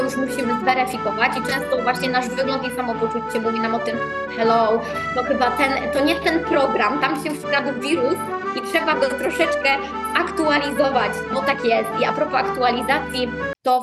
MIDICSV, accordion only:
0, 0, Header, 1, 2, 480
1, 0, Start_track
1, 0, Tempo, 332779
1, 606, Time_signature, 6, 3, 24, 8
1, 19517, End_track
2, 0, Start_track
2, 0, Title_t, "Accordion"
2, 0, Program_c, 0, 21
2, 163, Note_on_c, 0, 73, 85
2, 369, Note_off_c, 0, 73, 0
2, 394, Note_on_c, 0, 71, 75
2, 622, Note_off_c, 0, 71, 0
2, 624, Note_on_c, 0, 69, 108
2, 879, Note_off_c, 0, 69, 0
2, 891, Note_on_c, 0, 66, 77
2, 1094, Note_off_c, 0, 66, 0
2, 1121, Note_on_c, 0, 67, 70
2, 1220, Note_off_c, 0, 67, 0
2, 1353, Note_on_c, 0, 69, 85
2, 1819, Note_off_c, 0, 69, 0
2, 1841, Note_on_c, 0, 69, 84
2, 2063, Note_on_c, 0, 71, 94
2, 2067, Note_off_c, 0, 69, 0
2, 2318, Note_on_c, 0, 74, 78
2, 2320, Note_off_c, 0, 71, 0
2, 2528, Note_off_c, 0, 74, 0
2, 2552, Note_on_c, 0, 76, 86
2, 2761, Note_off_c, 0, 76, 0
2, 2781, Note_on_c, 0, 71, 83
2, 3230, Note_off_c, 0, 71, 0
2, 3274, Note_on_c, 0, 71, 74
2, 3503, Note_on_c, 0, 69, 91
2, 3505, Note_off_c, 0, 71, 0
2, 3736, Note_off_c, 0, 69, 0
2, 3766, Note_on_c, 0, 71, 85
2, 3962, Note_off_c, 0, 71, 0
2, 3984, Note_on_c, 0, 71, 70
2, 4221, Note_off_c, 0, 71, 0
2, 4228, Note_on_c, 0, 69, 72
2, 4706, Note_on_c, 0, 71, 74
2, 4724, Note_off_c, 0, 69, 0
2, 4943, Note_off_c, 0, 71, 0
2, 4953, Note_on_c, 0, 69, 95
2, 5447, Note_off_c, 0, 69, 0
2, 5448, Note_on_c, 0, 74, 83
2, 5652, Note_off_c, 0, 74, 0
2, 5675, Note_on_c, 0, 73, 91
2, 6121, Note_off_c, 0, 73, 0
2, 6161, Note_on_c, 0, 71, 81
2, 6392, Note_off_c, 0, 71, 0
2, 6402, Note_on_c, 0, 69, 108
2, 6654, Note_off_c, 0, 69, 0
2, 6660, Note_on_c, 0, 71, 78
2, 6864, Note_off_c, 0, 71, 0
2, 6886, Note_on_c, 0, 74, 70
2, 7093, Note_off_c, 0, 74, 0
2, 7111, Note_on_c, 0, 76, 98
2, 7591, Note_on_c, 0, 74, 78
2, 7609, Note_off_c, 0, 76, 0
2, 7828, Note_off_c, 0, 74, 0
2, 7842, Note_on_c, 0, 69, 99
2, 8287, Note_off_c, 0, 69, 0
2, 8337, Note_on_c, 0, 74, 79
2, 8561, Note_on_c, 0, 73, 77
2, 8562, Note_off_c, 0, 74, 0
2, 9054, Note_on_c, 0, 71, 75
2, 9055, Note_off_c, 0, 73, 0
2, 9278, Note_on_c, 0, 69, 87
2, 9281, Note_off_c, 0, 71, 0
2, 10190, Note_off_c, 0, 69, 0
2, 10727, Note_on_c, 0, 74, 104
2, 10980, Note_off_c, 0, 74, 0
2, 10986, Note_on_c, 0, 71, 74
2, 11212, Note_off_c, 0, 71, 0
2, 11225, Note_on_c, 0, 67, 68
2, 11426, Note_off_c, 0, 67, 0
2, 11449, Note_on_c, 0, 69, 82
2, 11926, Note_on_c, 0, 66, 79
2, 11940, Note_off_c, 0, 69, 0
2, 12158, Note_off_c, 0, 66, 0
2, 12170, Note_on_c, 0, 67, 108
2, 12397, Note_off_c, 0, 67, 0
2, 12429, Note_on_c, 0, 67, 76
2, 12648, Note_on_c, 0, 69, 82
2, 12653, Note_off_c, 0, 67, 0
2, 12879, Note_off_c, 0, 69, 0
2, 12891, Note_on_c, 0, 71, 84
2, 13333, Note_off_c, 0, 71, 0
2, 13375, Note_on_c, 0, 71, 80
2, 13602, Note_off_c, 0, 71, 0
2, 13604, Note_on_c, 0, 74, 108
2, 13858, Note_off_c, 0, 74, 0
2, 13868, Note_on_c, 0, 71, 85
2, 14090, Note_on_c, 0, 67, 69
2, 14093, Note_off_c, 0, 71, 0
2, 14297, Note_off_c, 0, 67, 0
2, 14322, Note_on_c, 0, 69, 91
2, 14742, Note_on_c, 0, 66, 56
2, 14756, Note_off_c, 0, 69, 0
2, 14796, Note_off_c, 0, 66, 0
2, 14809, Note_on_c, 0, 67, 76
2, 15016, Note_off_c, 0, 67, 0
2, 15035, Note_on_c, 0, 69, 99
2, 15268, Note_off_c, 0, 69, 0
2, 15290, Note_on_c, 0, 71, 74
2, 15517, Note_on_c, 0, 73, 80
2, 15523, Note_off_c, 0, 71, 0
2, 15729, Note_off_c, 0, 73, 0
2, 15748, Note_on_c, 0, 71, 85
2, 16235, Note_on_c, 0, 69, 80
2, 16246, Note_off_c, 0, 71, 0
2, 16462, Note_on_c, 0, 73, 93
2, 16470, Note_off_c, 0, 69, 0
2, 16715, Note_on_c, 0, 71, 83
2, 16725, Note_off_c, 0, 73, 0
2, 16931, Note_off_c, 0, 71, 0
2, 16949, Note_on_c, 0, 67, 81
2, 17163, Note_off_c, 0, 67, 0
2, 17169, Note_on_c, 0, 69, 93
2, 17675, Note_off_c, 0, 69, 0
2, 17677, Note_on_c, 0, 66, 70
2, 17886, Note_off_c, 0, 66, 0
2, 17900, Note_on_c, 0, 67, 97
2, 18143, Note_off_c, 0, 67, 0
2, 18164, Note_on_c, 0, 67, 80
2, 18331, Note_on_c, 0, 71, 56
2, 18336, Note_off_c, 0, 67, 0
2, 18385, Note_off_c, 0, 71, 0
2, 18385, Note_on_c, 0, 69, 74
2, 18621, Note_off_c, 0, 69, 0
2, 18621, Note_on_c, 0, 71, 79
2, 19070, Note_off_c, 0, 71, 0
2, 19107, Note_on_c, 0, 71, 72
2, 19328, Note_on_c, 0, 73, 100
2, 19340, Note_off_c, 0, 71, 0
2, 19517, Note_off_c, 0, 73, 0
2, 19517, End_track
0, 0, End_of_file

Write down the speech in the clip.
już musimy zweryfikować i często właśnie nasz wygląd i samopoczucie mówi nam o tym, hello, to chyba ten, to nie ten program, tam się wkradł wirus i trzeba go troszeczkę zaktualizować, bo tak jest. I a propos aktualizacji, to